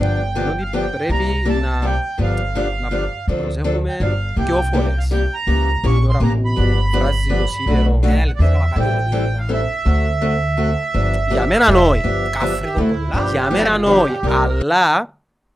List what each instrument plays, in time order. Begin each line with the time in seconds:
0.00 upright bass G1, steel-string acoustic guitar D3 F3 B3 D4 G4, accordion G5
0.35 steel-string acoustic guitar D3 F3 B3 D4 G4
0.61 accordion F5
0.73 steel-string acoustic guitar D3 F3 B3 D4 G4, accordion G5
1.09 upright bass C2, steel-string acoustic guitar C3 G3 A#3 E4 G4, accordion A#5
1.45 steel-string acoustic guitar C3 G3 A#3 E4 G4
1.49 accordion A5
1.82 steel-string acoustic guitar C3 G3 A#3 E4 G4, accordion G5
2.18 upright bass G1, steel-string acoustic guitar D3 F3 B3 D4 G4
2.23 accordion F5
2.55 steel-string acoustic guitar D3 F3 B3 D4 G4
2.91 steel-string acoustic guitar D3 F3 B3 D4 G4
3.27 upright bass D2, steel-string acoustic guitar D3 F3 C4 D4 A4
3.64 steel-string acoustic guitar D3 F3 C4 D4 A4
3.89 accordion G5
4.00 upright bass G1, steel-string acoustic guitar D3 F3 B3 D4 G4, accordion F5
4.36 upright bass C2, steel-string acoustic guitar C3 G3 A#3 E4 G4, accordion G5
4.73 steel-string acoustic guitar C3 G3 A#3 E4 G4
4.98 accordion F5
5.11 steel-string acoustic guitar C3 G3 A#3 E4 G4, accordion G5
5.34 accordion A#5
5.47 upright bass C#2, steel-string acoustic guitar C#3 E3 A#3 C#4 G4
5.84 upright bass A#1, steel-string acoustic guitar C#3 E3 A#3 C#4 G4, accordion C#6
6.09 accordion C6
6.20 upright bass A1, steel-string acoustic guitar C#3 E3 A#3 C#4 G4, accordion A#5
6.45 accordion B5
6.56 upright bass G1, steel-string acoustic guitar D3 F3 B3 D4 G4
6.93 steel-string acoustic guitar D3 F3 B3 D4 G4
7.29 steel-string acoustic guitar D3 F3 B3 D4 G4
7.66 upright bass B1, steel-string acoustic guitar B2 F#3 A3 D4 F#4
8.03 steel-string acoustic guitar B2 F#3 A3 D4 F#4
8.27 accordion F#5
8.36 upright bass E2, accordion D5
8.40 steel-string acoustic guitar E3 C4 D4 G#4, accordion E5
8.76 upright bass A1, steel-string acoustic guitar E3 G3 C4 E4 A4
8.80 accordion G5
9.12 steel-string acoustic guitar E3 G3 C4 E4 A4
9.39 accordion F5
9.49 steel-string acoustic guitar E3 G3 C4 E4 A4
9.53 accordion E5
9.85 upright bass D2, steel-string acoustic guitar D3 A3 C4 F#4 A4
10.21 steel-string acoustic guitar D3 A3 C4 F#4 A4
10.57 steel-string acoustic guitar D3 A3 C4 F#4 A4
10.94 upright bass G1, steel-string acoustic guitar D3 F3 B3 D4 G4
11.30 steel-string acoustic guitar D3 F3 B3 D4 G4
11.68 upright bass E1, steel-string acoustic guitar E3 C4 D4 G#4
12.03 upright bass G1, steel-string acoustic guitar D3 F3 B3 D4 G4
12.40 steel-string acoustic guitar D3 F3 B3 D4 G4
12.64 accordion G4
12.77 upright bass D2, steel-string acoustic guitar D3 A3 C4 F#4 A4, accordion E4
13.13 upright bass G1, steel-string acoustic guitar D3 F3 B3 D4 G4, accordion G4
13.50 steel-string acoustic guitar D3 F3 B3 D4 G4
13.75 accordion F4
13.86 steel-string acoustic guitar D3 F3 B3 D4 G4, accordion G4
14.23 upright bass C2, steel-string acoustic guitar C3 G3 A#3 E4 G4, accordion A#4
14.48 accordion A#4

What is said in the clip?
ενώ ότι πρέπει να, να προσέχουμε και όφορες την ώρα που βράζει το σίδερο. Ένα λεπτό, έκανα κάτι το οποίο ήταν Για μένα όχι. κάφρικο πολλά. Για μένα Έκανα όχι. κάτι. Αλλά